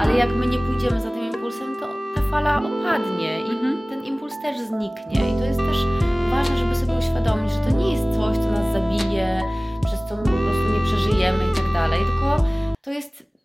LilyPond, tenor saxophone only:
\new Staff \with { instrumentName = "Tenor saxophone" } { \time 6/8 \key f \lydian \tempo 4. = 47 g'4 e'8 g'4. | a'2 r4 | r8 g'8 f'4 e'8 d'8 | e'2~ e'8 r8 |
g'4 a'8 g'4 e'8 | }